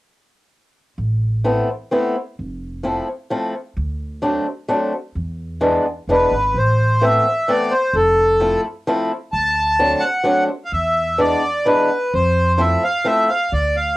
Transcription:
0.98 1.59 A1 medium
1.44 1.68 A3 medium
1.44 1.68 B3 soft
1.44 1.68 C4 soft
1.44 1.68 E4 medium
1.91 2.15 A3 medium
1.91 2.15 B3 soft
1.91 2.15 C4 soft
1.91 2.15 E4 medium
2.39 2.98 F1 medium
2.83 3.07 F3 soft
2.83 3.07 A3 soft
2.83 3.07 C4 soft
2.83 3.07 E4 medium
3.30 3.53 F3 soft
3.30 3.53 A3 soft
3.30 3.53 C4 medium
3.30 3.54 E4 medium
3.77 4.37 D2 medium
4.22 4.46 F#3 medium
4.22 4.46 A3 soft
4.22 4.45 C4 soft
4.22 4.45 D4 medium
4.68 4.92 F#3 medium
4.68 4.92 A3 medium
4.68 4.92 C4 medium
4.68 4.92 D4 medium
5.15 5.76 E2 medium
5.61 5.85 E3 medium
5.61 5.85 G#3 medium
5.61 5.85 B3 medium
5.61 5.85 D4 medium
6.07 6.29 E1 medium
6.07 6.33 E3 soft
6.07 6.33 G#3 soft
6.07 6.33 B3 soft
6.07 6.33 D4 medium
6.07 6.59 B4 medium
6.31 6.53 G#1 medium
6.54 7.15 A1 medium
6.54 7.05 C5 medium
7.01 7.25 E3 medium
7.01 7.25 A3 soft
7.01 7.26 B3 soft
7.01 7.26 C4 medium
7.01 7.51 E5 medium
7.48 7.72 E3 medium
7.48 7.72 A3 soft
7.48 7.72 B3 medium
7.48 7.72 C4 medium
7.48 7.73 D5 medium
7.71 7.95 C5 medium
7.93 8.54 F1 medium
7.93 8.61 A4 medium
8.40 8.64 F3 medium
8.40 8.64 A3 medium
8.40 8.64 C4 medium
8.40 8.65 E4 medium
8.87 9.11 F3 medium
8.87 9.11 A3 medium
8.87 9.11 C4 medium
8.87 9.11 E4 medium
9.32 9.93 D2 medium
9.32 10.04 A5 medium
9.79 10.02 F#3 medium
9.79 10.03 A3 medium
9.79 10.02 C4 soft
9.79 10.02 D4 medium
10.00 10.44 F#5 medium
10.24 10.48 F#3 medium
10.24 10.48 A3 soft
10.24 10.48 C4 medium
10.24 10.48 D4 medium
10.65 10.72 F5 medium
10.72 11.33 E2 medium
10.72 11.20 E5 medium
11.18 11.42 E3 medium
11.18 11.42 G#3 soft
11.18 11.42 B3 soft
11.18 11.42 D4 medium
11.18 11.68 D5 medium
11.66 11.89 E3 soft
11.66 11.89 G#3 soft
11.66 11.89 B3 soft
11.66 11.89 D4 medium
11.66 12.14 B4 medium
12.14 12.74 F2 medium
12.14 12.62 C5 medium
12.58 12.82 F3 medium
12.58 12.82 A3 soft
12.58 12.82 C4 soft
12.58 12.82 E4 medium
12.58 12.84 E5 medium
12.84 13.07 F5 medium
13.04 13.28 F3 medium
13.04 13.29 A3 medium
13.04 13.28 C4 medium
13.04 13.29 E4 medium
13.04 13.30 E5 medium
13.29 13.53 F5 medium
13.52 13.97 D2 medium
13.52 13.76 D5 medium
13.76 13.97 F5 medium

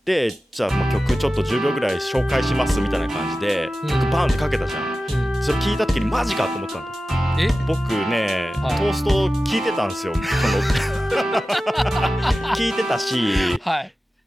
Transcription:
0.29 closed hi-hat medium
0.53 closed hi-hat medium
0.69 1.05 C2 loud
0.69 0.91 E3 medium
0.69 0.92 B3 medium
0.69 0.92 E4 medium
0.69 0.92 G4 medium
0.69 0.96 G4 medium
0.69 closed hi-hat medium
0.95 1.11 B4 medium
0.95 closed hi-hat soft
1.09 1.45 G1 medium
1.09 1.51 A4 loud
1.09 kick loud
1.09 cross-stick loud
1.09 closed hi-hat medium
1.34 closed hi-hat medium
1.49 1.72 E3 medium
1.49 1.72 B3 medium
1.49 1.72 E4 medium
1.49 1.72 G4 medium
1.49 3.06 G4 medium
1.49 closed hi-hat medium
1.89 closed hi-hat medium
2.14 2.29 B1 medium
2.14 closed hi-hat soft
2.29 2.66 B1 medium
2.29 2.52 E3 medium
2.29 2.52 B3 medium
2.29 2.52 E4 medium
2.29 2.52 G4 medium
2.29 closed hi-hat medium
2.33 3.14 D4 loud
2.54 2.65 E3 medium
2.54 2.65 B3 medium
2.54 2.65 E4 medium
2.54 2.65 G4 medium
2.54 closed hi-hat soft
2.69 3.05 A1 medium
2.69 kick loud
2.69 cross-stick loud
2.69 closed hi-hat medium
2.94 muted clean electric guitar stroke medium
2.94 closed hi-hat medium
3.09 3.32 E3 medium
3.09 3.32 B3 medium
3.09 3.32 E4 medium
3.09 3.52 E4 medium
3.09 3.32 G4 medium
3.09 open hi-hat medium
3.34 closed hi-hat soft
3.49 closed hi-hat medium
3.54 3.89 E4 medium
3.73 closed hi-hat medium
3.88 4.26 C2 medium
3.88 4.12 G3 medium
3.88 4.12 B3 medium
3.88 4.12 E4 medium
3.88 4.12 G4 medium
3.88 closed hi-hat medium
3.93 5.07 G4 medium
4.14 closed hi-hat soft
4.29 4.65 G1 medium
4.29 kick loud
4.29 cross-stick loud
4.29 closed hi-hat medium
4.53 closed hi-hat soft
4.68 4.92 G3 medium
4.68 4.92 B3 medium
4.68 4.92 E4 medium
4.68 4.92 G4 medium
4.68 closed hi-hat medium
4.94 closed hi-hat soft
5.08 5.46 B1 loud
5.08 closed hi-hat medium
5.12 5.52 G4 medium
5.34 closed hi-hat medium
5.49 5.73 B1 medium
5.49 5.72 G3 medium
5.49 5.72 B3 medium
5.49 5.72 E4 medium
5.49 6.74 E4 loud
5.49 5.72 G4 medium
5.49 closed hi-hat medium
5.74 closed hi-hat soft
5.89 6.26 A1 medium
5.89 kick loud
5.89 cross-stick loud
5.89 closed hi-hat medium
6.14 closed hi-hat medium
6.29 6.52 G3 medium
6.29 6.52 B3 medium
6.29 6.52 E4 medium
6.29 6.53 G4 medium
6.29 open hi-hat medium
6.54 closed hi-hat soft
6.69 8.77 F4 medium
6.69 closed hi-hat medium
6.94 closed hi-hat medium
7.08 7.46 F1 medium
7.08 7.32 F3 medium
7.08 7.32 C4 medium
7.08 7.32 E4 medium
7.08 7.33 A4 medium
7.08 closed hi-hat medium
7.34 closed hi-hat soft
7.49 7.86 C2 medium
7.49 kick loud
7.49 cross-stick loud
7.49 closed hi-hat medium
7.73 closed hi-hat medium
7.89 8.12 F3 medium
7.89 8.12 C4 medium
7.89 8.13 E4 medium
7.89 8.13 A4 medium
7.89 closed hi-hat medium
8.28 closed hi-hat medium
8.54 8.69 D2 medium
8.54 closed hi-hat soft
8.69 9.06 D2 medium
8.69 8.92 F3 medium
8.69 8.92 C4 medium
8.69 8.93 D4 medium
8.69 9.53 D4 medium
8.69 8.93 A4 medium
8.69 cross-stick medium
8.69 closed hi-hat medium
8.95 closed hi-hat soft
9.09 9.46 C2 medium
9.09 kick loud
9.09 cross-stick loud
9.09 closed hi-hat medium
9.34 closed hi-hat soft
9.49 9.72 F3 medium
9.49 9.73 C4 medium
9.49 9.73 D4 medium
9.49 10.34 E4 medium
9.49 9.73 A4 medium
9.49 open hi-hat medium
9.75 closed hi-hat soft
9.90 closed hi-hat medium
10.14 kick medium
10.14 closed hi-hat medium
10.29 10.67 C2 loud
10.29 10.53 G3 medium
10.29 10.53 B3 medium
10.29 10.53 E4 medium
10.29 10.53 G4 medium
10.29 10.57 A4 medium
10.29 closed hi-hat medium
10.55 11.39 G4 loud
10.55 closed hi-hat soft
10.70 11.06 G1 medium
10.70 kick loud
10.70 cross-stick loud
10.70 closed hi-hat medium
10.93 closed hi-hat soft
11.10 11.33 G3 medium
11.10 11.33 B3 medium
11.10 11.34 E4 medium
11.10 11.34 G4 medium
11.10 closed hi-hat medium
11.38 11.44 B4 medium
11.50 12.19 A4 loud
11.50 closed hi-hat medium
11.75 11.90 B1 medium
11.75 closed hi-hat soft
11.91 12.32 B1 medium
11.91 12.13 G3 medium
11.91 12.14 B3 medium
11.91 12.14 E4 medium
11.91 12.14 G4 medium
11.91 closed hi-hat medium
12.18 12.31 G4 medium
12.31 12.67 A1 medium
12.31 13.14 G4 loud
12.31 kick loud
12.31 cross-stick loud
12.31 closed hi-hat medium
12.56 closed hi-hat medium
12.70 12.93 G3 medium
12.70 12.93 B3 medium
12.70 12.94 E4 medium
12.70 12.94 G4 medium
12.70 open hi-hat medium
12.96 closed hi-hat soft
13.11 13.56 E4 medium
13.11 closed hi-hat medium
13.35 kick medium
13.35 closed hi-hat soft
13.50 13.56 F1 medium
13.50 13.56 F3 medium
13.50 13.56 C4 medium
13.50 13.56 E4 medium
13.50 13.56 A4 medium
13.50 closed hi-hat medium

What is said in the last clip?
で、じゃあもう曲ちょっと10秒ぐらい紹介しますみたいな感じで、うん曲バーンってかけたじゃん。うん。それ聞いた時にマジかと思ったんだよ。え？僕ね、はいトースト聞いてたんですよ。その、聞いてたし、はい。